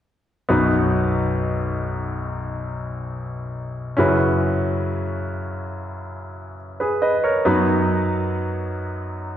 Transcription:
0, 0, Header, 1, 2, 480
1, 0, Start_track
1, 0, Key_signature, 5, "major"
1, 0, Tempo, 869565
1, 274, Time_signature, 4, 2, 24, 8
1, 5168, End_track
2, 0, Start_track
2, 0, Title_t, "Grand piano"
2, 0, Program_c, 0, 0
2, 268, Note_on_c, 0, 59, 48
2, 273, Note_on_c, 0, 35, 44
2, 274, Note_on_c, 0, 63, 39
2, 275, Note_on_c, 0, 42, 46
2, 275, Note_on_c, 0, 66, 40
2, 280, Note_on_c, 0, 71, 52
2, 374, Control_c, 0, 64, 127
2, 2169, Note_off_c, 0, 59, 0
2, 2172, Note_off_c, 0, 35, 0
2, 2172, Note_off_c, 0, 42, 0
2, 2172, Note_off_c, 0, 63, 0
2, 2172, Note_off_c, 0, 66, 0
2, 2175, Note_off_c, 0, 71, 0
2, 2189, Note_on_c, 0, 61, 51
2, 2196, Note_on_c, 0, 64, 43
2, 2197, Note_on_c, 0, 42, 45
2, 2199, Note_on_c, 0, 49, 45
2, 2201, Note_on_c, 0, 66, 45
2, 2202, Control_c, 0, 64, 0
2, 2205, Note_on_c, 0, 71, 53
2, 2282, Control_c, 0, 64, 127
2, 3617, Note_off_c, 0, 71, 0
2, 3754, Note_on_c, 0, 71, 40
2, 3760, Note_on_c, 0, 68, 36
2, 3868, Note_off_c, 0, 71, 0
2, 3871, Note_off_c, 0, 68, 0
2, 3874, Note_on_c, 0, 75, 46
2, 3878, Note_on_c, 0, 71, 40
2, 3988, Note_off_c, 0, 75, 0
2, 3990, Note_off_c, 0, 71, 0
2, 3995, Note_on_c, 0, 73, 41
2, 3997, Note_on_c, 0, 70, 37
2, 4090, Note_off_c, 0, 61, 0
2, 4093, Note_off_c, 0, 42, 0
2, 4093, Note_off_c, 0, 64, 0
2, 4094, Note_off_c, 0, 49, 0
2, 4095, Note_off_c, 0, 66, 0
2, 4113, Note_on_c, 0, 59, 51
2, 4117, Note_on_c, 0, 63, 47
2, 4119, Note_on_c, 0, 42, 48
2, 4120, Control_c, 0, 64, 0
2, 4120, Note_on_c, 0, 54, 53
2, 4120, Note_on_c, 0, 66, 43
2, 4126, Note_on_c, 0, 71, 56
2, 4213, Control_c, 0, 64, 127
2, 4222, Note_off_c, 0, 73, 0
2, 4224, Note_off_c, 0, 70, 0
2, 5168, Note_off_c, 0, 42, 0
2, 5168, Note_off_c, 0, 54, 0
2, 5168, Note_off_c, 0, 59, 0
2, 5168, Note_off_c, 0, 63, 0
2, 5168, Note_off_c, 0, 66, 0
2, 5168, Note_off_c, 0, 71, 0
2, 5168, End_track
0, 0, End_of_file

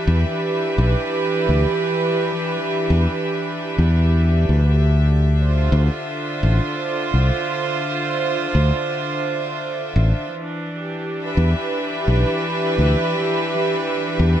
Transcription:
0, 0, Header, 1, 3, 480
1, 0, Start_track
1, 0, Tempo, 705882
1, 1251, Time_signature, 4, 2, 24, 8
1, 9792, End_track
2, 0, Start_track
2, 0, Title_t, "String section"
2, 0, Program_c, 0, 48
2, 0, Note_on_c, 0, 52, 78
2, 0, Note_on_c, 0, 62, 70
2, 0, Note_on_c, 0, 67, 80
2, 0, Note_on_c, 0, 71, 72
2, 0, Note_on_c, 0, 76, 67
2, 3169, Note_off_c, 0, 52, 0
2, 3171, Note_off_c, 0, 71, 0
2, 3172, Note_on_c, 0, 50, 68
2, 3685, Note_on_c, 0, 72, 75
2, 3739, Note_on_c, 0, 65, 76
2, 3908, Note_off_c, 0, 67, 0
2, 7009, Note_on_c, 0, 52, 78
2, 7010, Note_off_c, 0, 76, 0
2, 7011, Note_off_c, 0, 62, 0
2, 7011, Note_off_c, 0, 65, 0
2, 7011, Note_off_c, 0, 72, 0
2, 7012, Note_off_c, 0, 50, 0
2, 7070, Note_on_c, 0, 62, 65
2, 7333, Note_on_c, 0, 67, 73
2, 7639, Note_on_c, 0, 76, 85
2, 7642, Note_on_c, 0, 71, 82
2, 9792, Note_off_c, 0, 52, 0
2, 9792, Note_off_c, 0, 62, 0
2, 9792, Note_off_c, 0, 67, 0
2, 9792, Note_off_c, 0, 71, 0
2, 9792, Note_off_c, 0, 76, 0
2, 9792, End_track
3, 0, Start_track
3, 0, Title_t, "Fingered electric bass"
3, 0, Program_c, 1, 33
3, 51, Note_on_c, 1, 40, 88
3, 158, Note_off_c, 1, 40, 0
3, 531, Note_on_c, 1, 35, 88
3, 639, Note_off_c, 1, 35, 0
3, 1011, Note_on_c, 1, 38, 73
3, 1119, Note_off_c, 1, 38, 0
3, 1972, Note_on_c, 1, 40, 88
3, 2079, Note_off_c, 1, 40, 0
3, 2573, Note_on_c, 1, 40, 84
3, 3029, Note_off_c, 1, 40, 0
3, 3053, Note_on_c, 1, 38, 74
3, 3868, Note_off_c, 1, 38, 0
3, 3890, Note_on_c, 1, 38, 90
3, 3998, Note_off_c, 1, 38, 0
3, 4372, Note_on_c, 1, 33, 88
3, 4479, Note_off_c, 1, 33, 0
3, 4853, Note_on_c, 1, 36, 75
3, 4959, Note_off_c, 1, 36, 0
3, 5812, Note_on_c, 1, 38, 90
3, 5919, Note_off_c, 1, 38, 0
3, 6771, Note_on_c, 1, 33, 89
3, 6879, Note_off_c, 1, 33, 0
3, 7732, Note_on_c, 1, 40, 86
3, 7839, Note_off_c, 1, 40, 0
3, 8212, Note_on_c, 1, 35, 86
3, 8319, Note_off_c, 1, 35, 0
3, 8692, Note_on_c, 1, 38, 74
3, 8799, Note_off_c, 1, 38, 0
3, 9652, Note_on_c, 1, 40, 91
3, 9759, Note_off_c, 1, 40, 0
3, 9792, End_track
0, 0, End_of_file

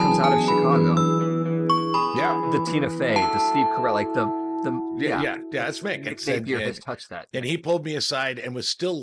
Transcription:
0, 0, Header, 1, 4, 480
1, 0, Start_track
1, 0, Key_signature, 3, "minor"
1, 0, Tempo, 487805
1, 1192, Time_signature, 4, 2, 24, 8
1, 8648, End_track
2, 0, Start_track
2, 0, Title_t, "Synth bell"
2, 0, Program_c, 0, 98
2, 0, Note_on_c, 0, 81, 83
2, 223, Note_off_c, 0, 81, 0
2, 234, Note_on_c, 0, 80, 85
2, 461, Note_off_c, 0, 80, 0
2, 474, Note_on_c, 0, 83, 79
2, 924, Note_off_c, 0, 83, 0
2, 954, Note_on_c, 0, 88, 81
2, 1181, Note_off_c, 0, 88, 0
2, 1669, Note_on_c, 0, 85, 90
2, 1898, Note_off_c, 0, 85, 0
2, 1909, Note_on_c, 0, 83, 71
2, 2591, Note_off_c, 0, 83, 0
2, 3110, Note_on_c, 0, 81, 91
2, 4512, Note_off_c, 0, 81, 0
2, 8648, End_track
3, 0, Start_track
3, 0, Title_t, "Ambient pad"
3, 0, Program_c, 1, 92
3, 0, Note_on_c, 1, 52, 85
3, 0, Note_on_c, 1, 59, 78
3, 0, Note_on_c, 1, 62, 78
3, 0, Note_on_c, 1, 68, 98
3, 1172, Note_off_c, 1, 52, 0
3, 1172, Note_off_c, 1, 59, 0
3, 1172, Note_off_c, 1, 62, 0
3, 1172, Note_off_c, 1, 68, 0
3, 8648, End_track
4, 0, Start_track
4, 0, Title_t, "Clean electric guitar"
4, 0, Program_c, 2, 27
4, 0, Note_on_c, 2, 52, 79
4, 0, Note_on_c, 2, 68, 91
4, 221, Note_off_c, 2, 52, 0
4, 233, Note_on_c, 2, 52, 80
4, 457, Note_off_c, 2, 52, 0
4, 469, Note_on_c, 2, 52, 73
4, 699, Note_off_c, 2, 52, 0
4, 711, Note_on_c, 2, 52, 91
4, 1177, Note_off_c, 2, 52, 0
4, 1188, Note_on_c, 2, 52, 100
4, 1420, Note_off_c, 2, 52, 0
4, 1432, Note_on_c, 2, 52, 75
4, 1434, Note_off_c, 2, 68, 0
4, 1913, Note_on_c, 2, 68, 97
4, 2135, Note_off_c, 2, 52, 0
4, 2147, Note_on_c, 2, 52, 80
4, 2379, Note_off_c, 2, 52, 0
4, 2391, Note_on_c, 2, 52, 73
4, 2618, Note_off_c, 2, 52, 0
4, 2630, Note_on_c, 2, 52, 90
4, 3051, Note_on_c, 2, 64, 83
4, 3090, Note_on_c, 2, 66, 78
4, 3111, Note_off_c, 2, 52, 0
4, 3113, Note_off_c, 2, 68, 0
4, 3169, Note_on_c, 2, 69, 96
4, 6473, Note_off_c, 2, 64, 0
4, 6512, Note_off_c, 2, 66, 0
4, 6591, Note_off_c, 2, 69, 0
4, 8648, End_track
0, 0, End_of_file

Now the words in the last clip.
comes out of Chicago, Yeah. the Tina Fey, the Steve Carell, like the the Yeah. Yeah. Yeah. That's Mick. It's- and- and- has touched that. and he pulled me aside and was still